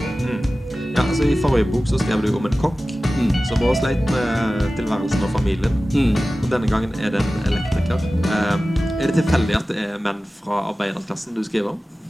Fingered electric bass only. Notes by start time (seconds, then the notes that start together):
0.07 muted fingered electric bass stroke
0.19 B2
0.97 B1
1.22 B1
1.48 B1
1.74 A1
1.89 B1
2.15 muted fingered electric bass stroke
2.28 B2
3.04 B1
3.30 B1
3.56 B1
3.83 A1
3.97 B1
4.23 muted fingered electric bass stroke
4.34 B2
5.12 B1
5.38 B1
5.64 B1
5.90 A1
6.05 B1
6.31 muted fingered electric bass stroke
6.43 B2
7.19 B1
7.45 B1
7.72 E2
7.98 D2
8.12 E2
8.38 muted fingered electric bass stroke
8.50 E3
9.28 E2